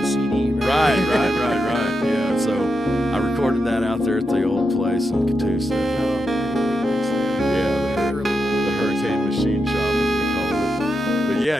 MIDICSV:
0, 0, Header, 1, 3, 480
1, 0, Start_track
1, 0, Tempo, 566038
1, 508, Time_signature, 4, 2, 24, 8
1, 9705, End_track
2, 0, Start_track
2, 0, Title_t, "Tenor saxophone"
2, 0, Program_c, 0, 66
2, 0, Note_on_c, 0, 68, 114
2, 273, Note_off_c, 0, 68, 0
2, 522, Note_on_c, 0, 68, 117
2, 1240, Note_on_c, 0, 65, 101
2, 1252, Note_off_c, 0, 68, 0
2, 1474, Note_off_c, 0, 65, 0
2, 1480, Note_on_c, 0, 63, 104
2, 1718, Note_on_c, 0, 61, 95
2, 1731, Note_off_c, 0, 63, 0
2, 1956, Note_on_c, 0, 60, 96
2, 1968, Note_off_c, 0, 61, 0
2, 2195, Note_on_c, 0, 58, 86
2, 2208, Note_off_c, 0, 60, 0
2, 3152, Note_off_c, 0, 58, 0
2, 4842, Note_on_c, 0, 60, 89
2, 5282, Note_off_c, 0, 60, 0
2, 5319, Note_on_c, 0, 58, 87
2, 5537, Note_off_c, 0, 58, 0
2, 5559, Note_on_c, 0, 58, 86
2, 5797, Note_on_c, 0, 60, 96
2, 5810, Note_off_c, 0, 58, 0
2, 6274, Note_on_c, 0, 61, 101
2, 6287, Note_off_c, 0, 60, 0
2, 6751, Note_off_c, 0, 61, 0
2, 6756, Note_on_c, 0, 65, 101
2, 6862, Note_off_c, 0, 65, 0
2, 6995, Note_on_c, 0, 68, 114
2, 7918, Note_off_c, 0, 68, 0
2, 8199, Note_on_c, 0, 68, 122
2, 8921, Note_on_c, 0, 65, 99
2, 8934, Note_off_c, 0, 68, 0
2, 9154, Note_off_c, 0, 65, 0
2, 9159, Note_on_c, 0, 63, 95
2, 9705, Note_off_c, 0, 63, 0
2, 9705, End_track
3, 0, Start_track
3, 0, Title_t, "FM electric piano"
3, 0, Program_c, 1, 5
3, 0, Control_c, 1, 64, 127
3, 0, Note_on_c, 1, 37, 62
3, 0, Note_on_c, 1, 49, 61
3, 0, Note_on_c, 1, 56, 96
3, 0, Note_on_c, 1, 61, 83
3, 0, Note_on_c, 1, 65, 84
3, 0, Note_on_c, 1, 68, 100
3, 22, Note_off_c, 1, 56, 0
3, 22, Note_on_c, 1, 56, 106
3, 24, Note_off_c, 1, 61, 0
3, 24, Note_on_c, 1, 61, 99
3, 28, Note_off_c, 1, 65, 0
3, 28, Note_on_c, 1, 65, 98
3, 32, Note_off_c, 1, 68, 0
3, 32, Note_on_c, 1, 68, 124
3, 218, Note_off_c, 1, 56, 0
3, 219, Note_off_c, 1, 61, 0
3, 221, Note_off_c, 1, 65, 0
3, 223, Note_off_c, 1, 68, 0
3, 234, Note_off_c, 1, 37, 0
3, 234, Note_off_c, 1, 49, 0
3, 261, Note_on_c, 1, 58, 99
3, 265, Note_on_c, 1, 60, 91
3, 266, Note_on_c, 1, 37, 82
3, 267, Note_on_c, 1, 49, 81
3, 268, Note_on_c, 1, 63, 92
3, 271, Note_on_c, 1, 68, 108
3, 281, Control_c, 1, 64, 0
3, 452, Control_c, 1, 64, 127
3, 651, Note_off_c, 1, 58, 0
3, 652, Note_off_c, 1, 60, 0
3, 654, Note_off_c, 1, 63, 0
3, 656, Note_off_c, 1, 68, 0
3, 742, Note_on_c, 1, 58, 80
3, 745, Note_on_c, 1, 60, 70
3, 749, Note_on_c, 1, 63, 69
3, 752, Note_on_c, 1, 68, 85
3, 938, Note_off_c, 1, 58, 0
3, 940, Note_off_c, 1, 60, 0
3, 942, Note_off_c, 1, 63, 0
3, 943, Note_off_c, 1, 68, 0
3, 982, Note_on_c, 1, 58, 77
3, 986, Note_on_c, 1, 60, 70
3, 989, Note_on_c, 1, 63, 68
3, 993, Note_on_c, 1, 68, 83
3, 1178, Note_off_c, 1, 58, 0
3, 1180, Note_off_c, 1, 60, 0
3, 1182, Note_off_c, 1, 63, 0
3, 1183, Note_off_c, 1, 68, 0
3, 1221, Note_on_c, 1, 58, 69
3, 1225, Note_on_c, 1, 60, 64
3, 1228, Note_on_c, 1, 63, 65
3, 1231, Note_on_c, 1, 68, 80
3, 1418, Note_off_c, 1, 58, 0
3, 1419, Note_off_c, 1, 60, 0
3, 1421, Note_off_c, 1, 63, 0
3, 1423, Note_off_c, 1, 68, 0
3, 1461, Note_on_c, 1, 58, 76
3, 1464, Note_on_c, 1, 60, 72
3, 1467, Note_on_c, 1, 63, 72
3, 1471, Note_on_c, 1, 68, 88
3, 1657, Note_off_c, 1, 58, 0
3, 1659, Note_off_c, 1, 60, 0
3, 1661, Note_off_c, 1, 63, 0
3, 1662, Note_off_c, 1, 68, 0
3, 1701, Note_on_c, 1, 58, 94
3, 1705, Note_on_c, 1, 60, 83
3, 1708, Note_on_c, 1, 63, 87
3, 1711, Note_on_c, 1, 68, 109
3, 1898, Note_off_c, 1, 58, 0
3, 1899, Note_off_c, 1, 60, 0
3, 1901, Note_off_c, 1, 63, 0
3, 1902, Note_off_c, 1, 68, 0
3, 1942, Note_on_c, 1, 58, 91
3, 1946, Note_on_c, 1, 60, 84
3, 1949, Note_on_c, 1, 63, 85
3, 1953, Note_on_c, 1, 68, 102
3, 2138, Note_off_c, 1, 58, 0
3, 2140, Note_off_c, 1, 60, 0
3, 2141, Note_off_c, 1, 63, 0
3, 2143, Note_off_c, 1, 68, 0
3, 2153, Note_off_c, 1, 37, 0
3, 2154, Note_off_c, 1, 49, 0
3, 2182, Note_on_c, 1, 58, 79
3, 2186, Note_on_c, 1, 60, 72
3, 2189, Note_on_c, 1, 63, 74
3, 2193, Note_on_c, 1, 68, 92
3, 2378, Note_off_c, 1, 58, 0
3, 2380, Note_off_c, 1, 60, 0
3, 2382, Note_off_c, 1, 63, 0
3, 2383, Note_off_c, 1, 68, 0
3, 2422, Note_on_c, 1, 58, 92
3, 2427, Note_on_c, 1, 37, 62
3, 2427, Note_on_c, 1, 49, 60
3, 2427, Note_on_c, 1, 60, 82
3, 2429, Note_on_c, 1, 61, 80
3, 2433, Note_on_c, 1, 65, 99
3, 2438, Control_c, 1, 64, 0
3, 2586, Control_c, 1, 64, 127
3, 2618, Note_off_c, 1, 58, 0
3, 2620, Note_off_c, 1, 60, 0
3, 2622, Note_off_c, 1, 61, 0
3, 2623, Note_off_c, 1, 65, 0
3, 2663, Note_on_c, 1, 58, 76
3, 2667, Note_on_c, 1, 60, 73
3, 2670, Note_on_c, 1, 61, 69
3, 2673, Note_on_c, 1, 65, 82
3, 2859, Note_off_c, 1, 58, 0
3, 2860, Note_off_c, 1, 60, 0
3, 2862, Note_off_c, 1, 61, 0
3, 2864, Note_off_c, 1, 65, 0
3, 2903, Note_on_c, 1, 58, 87
3, 2907, Note_on_c, 1, 60, 75
3, 2911, Note_on_c, 1, 61, 77
3, 2913, Note_on_c, 1, 65, 96
3, 3099, Note_off_c, 1, 58, 0
3, 3101, Note_off_c, 1, 60, 0
3, 3102, Note_off_c, 1, 61, 0
3, 3104, Note_off_c, 1, 65, 0
3, 3144, Note_on_c, 1, 58, 83
3, 3147, Note_on_c, 1, 60, 75
3, 3150, Note_on_c, 1, 61, 75
3, 3154, Note_on_c, 1, 65, 94
3, 3339, Note_off_c, 1, 58, 0
3, 3341, Note_off_c, 1, 60, 0
3, 3342, Note_off_c, 1, 61, 0
3, 3344, Note_off_c, 1, 65, 0
3, 3385, Note_on_c, 1, 58, 89
3, 3388, Note_on_c, 1, 60, 86
3, 3391, Note_on_c, 1, 61, 84
3, 3395, Note_on_c, 1, 65, 97
3, 3579, Note_off_c, 1, 58, 0
3, 3581, Note_off_c, 1, 60, 0
3, 3583, Note_off_c, 1, 61, 0
3, 3585, Note_off_c, 1, 65, 0
3, 3625, Note_on_c, 1, 58, 108
3, 3629, Note_on_c, 1, 60, 98
3, 3630, Note_on_c, 1, 80, 69
3, 3632, Note_on_c, 1, 61, 106
3, 3635, Note_on_c, 1, 65, 122
3, 3820, Note_off_c, 1, 58, 0
3, 3822, Note_off_c, 1, 60, 0
3, 3823, Note_off_c, 1, 61, 0
3, 3825, Note_off_c, 1, 65, 0
3, 3852, Note_off_c, 1, 80, 0
3, 3866, Note_on_c, 1, 58, 106
3, 3869, Note_on_c, 1, 60, 98
3, 3872, Note_on_c, 1, 77, 69
3, 3873, Note_on_c, 1, 61, 98
3, 3877, Note_on_c, 1, 65, 120
3, 4060, Note_off_c, 1, 58, 0
3, 4062, Note_off_c, 1, 60, 0
3, 4064, Note_off_c, 1, 61, 0
3, 4065, Note_off_c, 1, 65, 0
3, 4093, Note_off_c, 1, 77, 0
3, 4105, Note_on_c, 1, 58, 93
3, 4108, Note_on_c, 1, 60, 87
3, 4110, Note_on_c, 1, 77, 73
3, 4112, Note_on_c, 1, 61, 85
3, 4116, Note_on_c, 1, 65, 101
3, 4300, Note_off_c, 1, 58, 0
3, 4301, Note_off_c, 1, 60, 0
3, 4303, Note_off_c, 1, 61, 0
3, 4305, Note_off_c, 1, 65, 0
3, 4314, Note_off_c, 1, 37, 0
3, 4314, Note_off_c, 1, 49, 0
3, 4332, Note_off_c, 1, 77, 0
3, 4344, Note_on_c, 1, 58, 109
3, 4349, Note_on_c, 1, 60, 99
3, 4350, Note_on_c, 1, 37, 71
3, 4350, Note_on_c, 1, 49, 73
3, 4351, Note_on_c, 1, 63, 95
3, 4355, Note_on_c, 1, 68, 113
3, 4357, Control_c, 1, 64, 0
3, 4525, Control_c, 1, 64, 127
3, 4539, Note_off_c, 1, 58, 0
3, 4541, Note_off_c, 1, 60, 0
3, 4543, Note_off_c, 1, 63, 0
3, 4544, Note_off_c, 1, 68, 0
3, 4583, Note_on_c, 1, 58, 89
3, 4588, Note_on_c, 1, 60, 83
3, 4591, Note_on_c, 1, 63, 81
3, 4594, Note_on_c, 1, 68, 99
3, 4779, Note_off_c, 1, 58, 0
3, 4781, Note_off_c, 1, 60, 0
3, 4782, Note_off_c, 1, 63, 0
3, 4784, Note_off_c, 1, 68, 0
3, 4825, Note_on_c, 1, 58, 72
3, 4828, Note_on_c, 1, 60, 64
3, 4831, Note_on_c, 1, 63, 69
3, 4835, Note_on_c, 1, 68, 82
3, 5019, Note_off_c, 1, 58, 0
3, 5021, Note_off_c, 1, 60, 0
3, 5022, Note_off_c, 1, 63, 0
3, 5024, Note_off_c, 1, 68, 0
3, 5064, Note_on_c, 1, 58, 72
3, 5067, Note_on_c, 1, 60, 65
3, 5071, Note_on_c, 1, 63, 64
3, 5075, Note_on_c, 1, 68, 75
3, 5259, Note_off_c, 1, 58, 0
3, 5261, Note_off_c, 1, 60, 0
3, 5263, Note_off_c, 1, 63, 0
3, 5264, Note_off_c, 1, 68, 0
3, 5303, Note_on_c, 1, 58, 76
3, 5306, Note_on_c, 1, 60, 69
3, 5310, Note_on_c, 1, 63, 70
3, 5314, Note_on_c, 1, 68, 84
3, 5499, Note_off_c, 1, 58, 0
3, 5500, Note_off_c, 1, 60, 0
3, 5502, Note_off_c, 1, 63, 0
3, 5504, Note_off_c, 1, 68, 0
3, 5543, Note_on_c, 1, 58, 90
3, 5545, Note_on_c, 1, 60, 80
3, 5549, Note_on_c, 1, 63, 83
3, 5552, Note_on_c, 1, 68, 102
3, 5738, Note_off_c, 1, 58, 0
3, 5740, Note_off_c, 1, 60, 0
3, 5741, Note_off_c, 1, 63, 0
3, 5743, Note_off_c, 1, 68, 0
3, 5782, Note_on_c, 1, 58, 88
3, 5786, Note_on_c, 1, 60, 87
3, 5789, Note_on_c, 1, 63, 84
3, 5793, Note_on_c, 1, 68, 102
3, 5978, Note_off_c, 1, 58, 0
3, 5980, Note_off_c, 1, 60, 0
3, 5982, Note_off_c, 1, 63, 0
3, 5983, Note_off_c, 1, 68, 0
3, 6023, Note_on_c, 1, 58, 79
3, 6027, Note_on_c, 1, 60, 68
3, 6030, Note_on_c, 1, 63, 73
3, 6033, Note_on_c, 1, 68, 89
3, 6219, Note_off_c, 1, 58, 0
3, 6221, Note_off_c, 1, 60, 0
3, 6222, Note_off_c, 1, 63, 0
3, 6224, Note_off_c, 1, 68, 0
3, 6235, Note_off_c, 1, 37, 0
3, 6235, Note_off_c, 1, 49, 0
3, 6263, Note_on_c, 1, 56, 92
3, 6267, Note_on_c, 1, 49, 61
3, 6267, Note_on_c, 1, 61, 86
3, 6269, Note_on_c, 1, 37, 61
3, 6270, Note_on_c, 1, 65, 85
3, 6273, Note_on_c, 1, 68, 105
3, 6278, Control_c, 1, 64, 0
3, 6412, Control_c, 1, 64, 127
3, 6458, Note_off_c, 1, 56, 0
3, 6460, Note_off_c, 1, 61, 0
3, 6462, Note_off_c, 1, 65, 0
3, 6464, Note_off_c, 1, 68, 0
3, 6504, Note_on_c, 1, 56, 76
3, 6508, Note_on_c, 1, 61, 71
3, 6511, Note_on_c, 1, 65, 69
3, 6515, Note_on_c, 1, 68, 83
3, 6699, Note_off_c, 1, 56, 0
3, 6701, Note_off_c, 1, 61, 0
3, 6703, Note_off_c, 1, 65, 0
3, 6705, Note_off_c, 1, 68, 0
3, 6744, Note_on_c, 1, 56, 77
3, 6747, Note_on_c, 1, 61, 69
3, 6750, Note_on_c, 1, 65, 67
3, 6754, Note_on_c, 1, 68, 80
3, 6939, Note_off_c, 1, 56, 0
3, 6940, Note_off_c, 1, 61, 0
3, 6942, Note_off_c, 1, 65, 0
3, 6944, Note_off_c, 1, 68, 0
3, 6983, Note_on_c, 1, 56, 72
3, 6987, Note_on_c, 1, 61, 66
3, 6991, Note_on_c, 1, 65, 68
3, 6993, Note_on_c, 1, 70, 77
3, 7179, Note_off_c, 1, 56, 0
3, 7181, Note_off_c, 1, 61, 0
3, 7182, Note_off_c, 1, 65, 0
3, 7184, Note_off_c, 1, 70, 0
3, 7225, Note_on_c, 1, 56, 79
3, 7229, Note_on_c, 1, 61, 73
3, 7232, Note_on_c, 1, 65, 72
3, 7235, Note_on_c, 1, 68, 87
3, 7419, Note_off_c, 1, 56, 0
3, 7421, Note_off_c, 1, 61, 0
3, 7423, Note_off_c, 1, 65, 0
3, 7425, Note_off_c, 1, 68, 0
3, 7465, Note_on_c, 1, 56, 92
3, 7469, Note_on_c, 1, 61, 91
3, 7472, Note_on_c, 1, 65, 86
3, 7475, Note_on_c, 1, 68, 104
3, 7660, Note_off_c, 1, 56, 0
3, 7661, Note_off_c, 1, 61, 0
3, 7663, Note_off_c, 1, 65, 0
3, 7665, Note_off_c, 1, 68, 0
3, 7705, Note_on_c, 1, 56, 110
3, 7708, Note_on_c, 1, 61, 97
3, 7712, Note_on_c, 1, 65, 100
3, 7715, Note_on_c, 1, 68, 127
3, 7899, Note_off_c, 1, 56, 0
3, 7901, Note_off_c, 1, 61, 0
3, 7903, Note_off_c, 1, 65, 0
3, 7905, Note_off_c, 1, 68, 0
3, 7914, Note_off_c, 1, 37, 0
3, 7914, Note_off_c, 1, 49, 0
3, 7945, Note_on_c, 1, 58, 99
3, 7947, Note_on_c, 1, 60, 96
3, 7949, Note_on_c, 1, 37, 79
3, 7950, Note_on_c, 1, 49, 85
3, 7951, Note_on_c, 1, 63, 95
3, 7954, Note_on_c, 1, 68, 112
3, 7957, Control_c, 1, 64, 0
3, 8106, Control_c, 1, 64, 127
3, 8332, Note_off_c, 1, 58, 0
3, 8334, Note_off_c, 1, 60, 0
3, 8336, Note_off_c, 1, 63, 0
3, 8337, Note_off_c, 1, 68, 0
3, 8426, Note_on_c, 1, 58, 78
3, 8430, Note_on_c, 1, 60, 67
3, 8433, Note_on_c, 1, 63, 72
3, 8436, Note_on_c, 1, 68, 85
3, 8620, Note_off_c, 1, 58, 0
3, 8622, Note_off_c, 1, 60, 0
3, 8623, Note_off_c, 1, 63, 0
3, 8625, Note_off_c, 1, 68, 0
3, 8665, Note_on_c, 1, 58, 73
3, 8669, Note_on_c, 1, 60, 68
3, 8672, Note_on_c, 1, 63, 70
3, 8676, Note_on_c, 1, 68, 85
3, 8860, Note_off_c, 1, 58, 0
3, 8861, Note_off_c, 1, 60, 0
3, 8863, Note_off_c, 1, 63, 0
3, 8865, Note_off_c, 1, 68, 0
3, 8903, Note_on_c, 1, 58, 70
3, 8906, Note_on_c, 1, 60, 67
3, 8909, Note_on_c, 1, 63, 66
3, 8913, Note_on_c, 1, 68, 82
3, 9098, Note_off_c, 1, 58, 0
3, 9100, Note_off_c, 1, 60, 0
3, 9102, Note_off_c, 1, 63, 0
3, 9104, Note_off_c, 1, 68, 0
3, 9143, Note_on_c, 1, 58, 75
3, 9147, Note_on_c, 1, 60, 70
3, 9150, Note_on_c, 1, 63, 74
3, 9154, Note_on_c, 1, 68, 88
3, 9339, Note_off_c, 1, 58, 0
3, 9340, Note_off_c, 1, 60, 0
3, 9342, Note_off_c, 1, 63, 0
3, 9344, Note_off_c, 1, 68, 0
3, 9384, Note_on_c, 1, 58, 97
3, 9386, Note_on_c, 1, 60, 92
3, 9390, Note_on_c, 1, 63, 86
3, 9394, Note_on_c, 1, 70, 100
3, 9579, Note_off_c, 1, 58, 0
3, 9580, Note_off_c, 1, 60, 0
3, 9582, Note_off_c, 1, 63, 0
3, 9584, Note_off_c, 1, 70, 0
3, 9625, Note_on_c, 1, 58, 93
3, 9628, Note_on_c, 1, 60, 85
3, 9632, Note_on_c, 1, 63, 91
3, 9635, Note_on_c, 1, 68, 104
3, 9705, Note_off_c, 1, 37, 0
3, 9705, Note_off_c, 1, 49, 0
3, 9705, Note_off_c, 1, 58, 0
3, 9705, Note_off_c, 1, 60, 0
3, 9705, Note_off_c, 1, 63, 0
3, 9705, Note_off_c, 1, 68, 0
3, 9705, End_track
0, 0, End_of_file